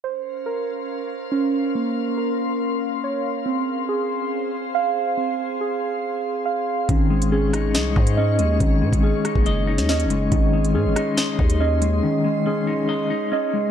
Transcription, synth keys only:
\new Staff \with { instrumentName = "Synth keys" } { \time 4/4 \key bes \minor \tempo 4 = 140 c''4 bes'2 des'4 | bes4 bes'2 des''4 | c'4 aes'2 f''4 | c'4 aes'2 f''4 |
des'4 aes'2 ees''4 | des'4 aes'2 ees''4 | des'4 aes'2 ees''4 | des'4 aes'2 ees''4 | }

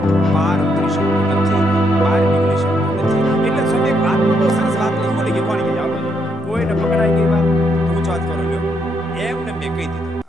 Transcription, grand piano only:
\new Staff \with { instrumentName = "Grand piano" } { \time 3/4 \key e \minor \tempo 4 = 52 g,4 g4 <e' b'>4 | a,4 g4 <e' c''>4 | <e, e g e' b' e''>2. | }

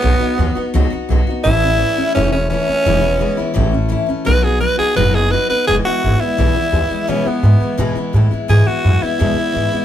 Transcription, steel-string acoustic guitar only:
\new Staff \with { instrumentName = "Steel-string acoustic guitar" } { \time 4/4 \key e \major \tempo 4 = 170 <b, fis b dis' fis'>8 <b dis' fis'>8 <fis b dis' fis'>8 <b dis' fis'>8 <b, fis b dis' fis'>8 <b dis' fis'>8 <fis b dis' fis'>8 <b dis' fis'>8 | <a, e a cis' e'>8 <a cis' e'>8 <e a cis' e'>8 <a cis' e'>8 <a, e a cis' e'>8 <a cis' e'>8 <e a cis' e'>8 <a cis' e'>8 | <e, b, e gis b e'>8 <e gis b e'>8 <e gis b e'>8 <e gis b e'>8 <a, e a cis' e'>8 <a cis' e'>8 <e a cis' e'>8 <a cis' e'>8 | <b, fis b dis' fis'>8 <b dis' fis'>8 <fis b dis' fis'>8 <b dis' fis'>8 <b, fis b dis' fis'>8 <b dis' fis'>8 <fis b dis' fis'>8 <b dis' fis'>8 |
<e, b, e gis b e'>8 <e gis b e'>8 <e gis b e'>8 <e gis b e'>8 <e, b, e gis b e'>8 <e gis b e'>8 <e gis b e'>8 <e gis b e'>8 | <e, b, e gis b e'>8 <e gis b e'>8 <e gis b e'>8 <e gis b e'>8 <e, b, e gis b e'>8 <e gis b e'>8 <e gis b e'>8 <e gis b e'>8 | <e, b, e gis b e'>8 <e gis b e'>8 <e gis b e'>8 <e gis b e'>8 <e, b, e gis b e'>8 <e gis b e'>8 <e gis b e'>8 <e gis b e'>8 | }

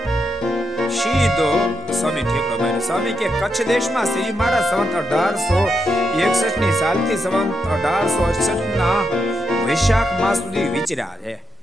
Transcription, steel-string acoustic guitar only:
\new Staff \with { instrumentName = "Steel-string acoustic guitar" } { \time 3/4 \key bes \minor \tempo 4 = 166 r4 <bes c' des' f'>8 r8 <bes c' des' f'>8 r8 | r4 <ges bes des' f'>8 r8 <ges bes des' f'>8 r8 | r4 <bes c' des' f'>8 r8 <bes c' des' f'>8 r8 | r4 <bes c' e' g'>8 r8 <bes c' e' g'>8 r8 |
r4 <a c' ees' f'>8 r8 <a c' ees' f'>8 r8 | r4 <bes des' f' ges'>8 r8 <bes des' f' ges'>8 r8 | r4 <bes des' ees' g'>8 r8 <bes des' ees' g'>8 r8 | r4 <a c' ees' f'>8 r8 <a c' ees' f'>8 r8 |
r4 <bes c' des' f'>8 r8 <bes c' des' f'>8 r8 | r4 <ges bes des' f'>8 r8 <ges bes des' f'>8 r8 | }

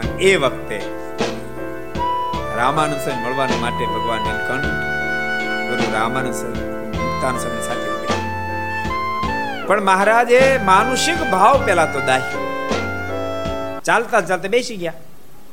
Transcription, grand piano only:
\new Staff \with { instrumentName = "Grand piano" } { \time 12/8 \key d \mixolydian \tempo 4. = 52 <e' fis' c''>8 <e' fis' d''>8 <e' fis' c''>8 <e' fis' c''>8 <e' fis' c''>8 <e' fis' c''>8 <e' fis' a'>8 <e' fis' c''>8 <e' fis' a'>8 <e' fis' c''>8 <e' fis' b'>8 <e' fis' c''>8 | <e' fis' c''>8 <e' fis' c''>8 <e' fis' c''>8 <e' fis' a'>8 <e' fis' c''>8 <e' fis' c''>8 <e' fis' c''>8 <e' fis' c''>8 <e' fis' c''>8 <e' fis' c''>8 <e' fis' c''>8 <e' fis' c''>8 | <cis' g' b'>8 <cis' g' b'>8 <cis' g' cis''>8 <cis' g' b'>8 <cis' g' b'>8 <cis' g' b'>8 <cis' g' b'>8 <cis' g' a'>8 <cis' g' cis''>8 <cis' g' b'>8 <cis' g' b'>8 <cis' g' a'>8 | }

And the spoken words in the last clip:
અને એ વખતે રામાનંદ સ્વામી મળવા માટે ભગવાન નીલકંઠ, ગુરુ રામાનંદ મુક્તાનંદ સ્વામી સાથે ઉપડ્યા. પણ મહારાજે માનુષિક ભાવ પેલા તો દાખ્યો ચાલતા ચાલતા બેસી ગયા.